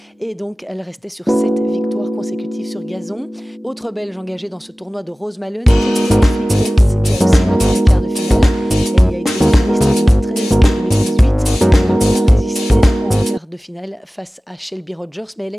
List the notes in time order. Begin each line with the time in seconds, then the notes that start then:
Already playing: G#3 D4 E4 F#4 B4
1.27 A3 C#4 E4 F#4 B4
5.66 G#1 G#3 B3 D#4 F#4 A#4, kick, closed hi-hat, crash, cabasa
5.96 open hi-hat, cabasa
6.10 G#1 G#3 B3 D#4 F#4 A#4, closed hi-hat, cabasa
6.22 kick, snare, closed hi-hat, cabasa
6.50 G#1, open hi-hat, cabasa
6.65 closed hi-hat, cabasa
6.78 G#1, kick, closed hi-hat, cabasa
7.05 open hi-hat, cabasa
7.20 F#2 G#3 B3 D#4 F#4 A#4, closed hi-hat, cabasa
7.33 kick, snare, closed hi-hat, cabasa
7.47 G#3 B3 D#4 F#4 A#4
7.60 G#1, open hi-hat, cabasa
7.75 closed hi-hat, cabasa
7.87 G#1, kick, closed hi-hat, cabasa
8.15 open hi-hat, cabasa
8.30 G#1 G#3 B3 D#4 F#4 A#4, kick, closed hi-hat, cabasa
8.43 kick, snare, closed hi-hat, cabasa
8.70 G#1, open hi-hat, cabasa
8.85 closed hi-hat, cabasa
8.98 F#2, kick, closed hi-hat, cabasa
9.26 snare, open hi-hat, cabasa
9.40 D#2 G#3 B3 D#4 F#4 A#4, open hi-hat, cabasa
9.53 kick, snare, closed hi-hat, cabasa
9.67 G#3 B3 D#4 F#4 A#4
9.80 C#2, open hi-hat, cabasa
9.96 closed hi-hat, cabasa
10.08 G#1, kick, closed hi-hat, cabasa
10.36 open hi-hat, cabasa
10.50 G#1 G#3 B3 D#4 F#4 A#4, closed hi-hat, cabasa
10.62 kick, snare, closed hi-hat, cabasa
10.90 G#1, open hi-hat, cabasa
11.06 closed hi-hat, cabasa
11.18 G#1, kick, closed hi-hat, cabasa
11.46 open hi-hat, cabasa
11.60 F#2 G#3 B3 D#4 F#4 A#4, closed hi-hat, cabasa
11.72 kick, snare, closed hi-hat, cabasa
11.88 G#3 B3 D#4 F#4 A#4
12.01 G#1, open hi-hat, cabasa
12.15 closed hi-hat, cabasa
12.28 G#1, kick, closed hi-hat, cabasa
12.55 open hi-hat, cabasa
12.70 G#1 G#3 B3 D#4 F#4 A#4, kick, closed hi-hat, cabasa
12.82 kick, snare, closed hi-hat, cabasa
13.10 G#1, open hi-hat, cabasa
13.26 closed hi-hat, cabasa